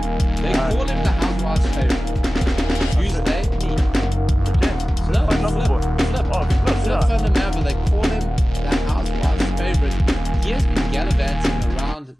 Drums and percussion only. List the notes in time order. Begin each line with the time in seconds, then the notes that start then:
0.03 closed hi-hat, shaker
0.20 kick, closed hi-hat
0.37 closed hi-hat, shaker
0.54 snare, closed hi-hat
0.71 kick, closed hi-hat, shaker
0.79 snare
0.88 closed hi-hat
0.96 snare
1.05 kick, snare, closed hi-hat, shaker
1.22 snare, closed hi-hat
1.31 snare
1.39 closed hi-hat, shaker
1.56 kick, closed hi-hat
1.65 snare
1.73 closed hi-hat, shaker
1.82 kick
1.90 snare, closed hi-hat
2.07 closed hi-hat, shaker
2.16 kick, snare, shaker
2.24 snare, closed hi-hat
2.36 snare
2.41 kick, closed hi-hat, shaker
2.47 snare, shaker
2.58 snare, closed hi-hat
2.70 snare
2.75 closed hi-hat, shaker
2.81 snare
2.92 kick, closed hi-hat
3.09 closed hi-hat, shaker
3.26 snare, closed hi-hat
3.44 kick, closed hi-hat, shaker
3.52 snare
3.61 closed hi-hat
3.69 snare
3.78 kick, snare, closed hi-hat, shaker
3.95 snare, closed hi-hat
4.03 snare
4.12 closed hi-hat, shaker
4.29 kick, closed hi-hat
4.46 closed hi-hat, shaker
4.54 kick
4.63 snare, closed hi-hat
4.80 open hi-hat, shaker
4.88 kick, snare
4.97 closed hi-hat
5.14 kick, closed hi-hat, shaker
5.31 snare, closed hi-hat
5.40 snare
5.48 closed hi-hat, shaker
5.65 kick, closed hi-hat
5.82 closed hi-hat, shaker
5.99 snare, closed hi-hat
6.16 kick, closed hi-hat, shaker
6.25 snare
6.33 closed hi-hat
6.42 snare
6.50 kick, snare, closed hi-hat, shaker
6.67 snare, closed hi-hat
6.76 snare
6.84 closed hi-hat, shaker
7.01 kick, closed hi-hat
7.19 closed hi-hat, shaker
7.27 kick
7.36 snare, closed hi-hat
7.53 open hi-hat, shaker
7.61 kick, snare
7.70 closed hi-hat
7.87 kick, closed hi-hat, shaker
8.04 snare, closed hi-hat
8.12 snare
8.21 closed hi-hat, shaker
8.38 kick, closed hi-hat
8.55 closed hi-hat, shaker
8.72 snare, closed hi-hat
8.89 kick, closed hi-hat, shaker
8.98 snare
9.06 closed hi-hat
9.15 snare
9.23 kick, snare, closed hi-hat, shaker
9.40 snare, closed hi-hat
9.49 snare
9.57 closed hi-hat, shaker
9.74 kick, closed hi-hat
9.91 closed hi-hat, shaker
10.00 kick
10.08 snare, closed hi-hat
10.25 open hi-hat, shaker
10.34 kick, snare
10.43 closed hi-hat
10.59 kick, closed hi-hat, shaker
10.77 snare, closed hi-hat
10.85 snare
10.94 closed hi-hat, shaker
11.11 kick, closed hi-hat
11.28 closed hi-hat, shaker
11.45 snare, closed hi-hat
11.62 kick, closed hi-hat, shaker
11.70 snare
11.79 closed hi-hat
11.87 snare